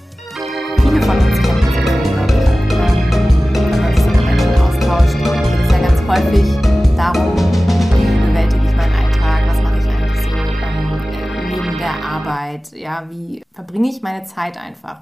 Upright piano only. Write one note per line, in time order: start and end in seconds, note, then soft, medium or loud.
0.78 1.41 G#2 medium
1.03 1.09 G#3 medium
1.03 1.09 C4 medium
1.03 1.09 G4 medium
1.03 1.09 A#4 medium
1.11 1.25 G#3 medium
1.11 1.25 C4 medium
1.11 1.25 G4 medium
1.11 1.25 A#4 medium
1.45 1.57 G#3 medium
1.45 1.57 C4 medium
1.45 1.57 G4 medium
1.45 1.57 A#4 medium
1.62 2.24 C3 medium
1.85 1.92 A#3 medium
1.85 1.92 C#4 medium
1.85 1.92 E4 medium
1.85 1.92 C5 medium
1.94 2.08 A#3 medium
1.94 2.08 C#4 medium
1.94 2.08 E4 soft
1.94 2.08 A#4 medium
2.28 2.34 A#3 medium
2.28 2.34 C#4 medium
2.28 2.34 E4 medium
2.28 2.34 C5 medium
2.37 2.46 A#3 medium
2.37 2.46 C#4 medium
2.37 2.46 E4 medium
2.37 2.46 C5 medium
2.46 3.09 G#2 medium
2.71 2.77 G#3 medium
2.71 2.77 F4 medium
2.71 2.77 G4 medium
2.71 2.77 D#5 medium
2.79 2.93 G#3 medium
2.79 2.93 F4 medium
2.79 2.93 G4 medium
2.79 2.93 F5 medium
3.13 3.25 G#3 medium
3.13 3.25 F4 medium
3.13 3.25 G4 medium
3.13 3.25 D#5 medium
3.55 3.61 G#3 medium
3.55 3.61 F4 medium
3.55 3.61 G4 medium
3.55 3.61 D#5 medium
3.64 3.77 G#3 medium
3.64 3.77 F4 medium
3.64 3.77 G4 medium
3.64 3.77 D#5 medium
3.97 4.03 G#3 medium
3.97 4.03 F4 medium
3.97 4.03 G4 medium
3.97 4.03 D#5 medium
4.05 4.14 G#3 medium
4.05 4.14 F4 medium
4.05 4.14 G4 medium
4.05 4.15 D#5 medium
4.14 4.78 A#2 medium
4.38 4.45 A#3 medium
4.38 4.45 D4 medium
4.38 4.45 G#4 medium
4.38 4.45 C5 medium
4.48 4.62 A#3 medium
4.48 4.62 D4 medium
4.48 4.62 G#4 medium
4.48 4.62 C5 medium
4.81 4.94 A#3 medium
4.81 4.94 D4 medium
4.81 4.94 G#4 medium
4.81 4.94 C5 medium
5.25 5.31 A#3 medium
5.25 5.32 D4 medium
5.25 5.32 G#4 medium
5.25 5.31 D5 medium
5.34 5.49 A#3 medium
5.34 5.48 D4 medium
5.34 5.49 G#4 medium
5.34 5.48 D5 medium
5.69 5.76 A#3 medium
5.69 5.76 D4 medium
5.69 5.76 G#4 medium
5.69 5.76 C5 medium
5.79 5.89 A#3 medium
5.79 5.89 D4 medium
5.79 5.89 G#4 medium
5.79 5.89 C5 medium
5.89 6.60 D#3 medium
6.16 6.23 G#3 medium
6.16 6.23 D#4 medium
6.16 6.23 F4 medium
6.16 6.23 C#5 medium
6.26 6.41 G#3 medium
6.26 6.41 D#4 medium
6.26 6.41 F4 medium
6.26 6.41 C#5 medium
6.64 6.78 G#3 medium
6.64 6.79 D#4 medium
6.64 6.79 F4 medium
6.64 6.79 D#5 medium
7.14 7.22 G#3 medium
7.14 7.22 D#4 medium
7.14 7.22 F4 medium
7.14 7.22 D#5 medium
7.25 7.43 G#3 medium
7.25 7.43 D#4 medium
7.25 7.43 F4 medium
7.25 7.37 G#4 medium
7.37 7.67 C#5 medium
7.37 7.67 A#5 medium
7.68 8.22 G#4 soft
7.68 8.22 F5 medium
7.90 12.32 G#1 medium
7.90 12.30 G#3 medium
7.90 12.31 C4 medium
7.90 12.32 G4 medium
7.94 12.34 A#4 medium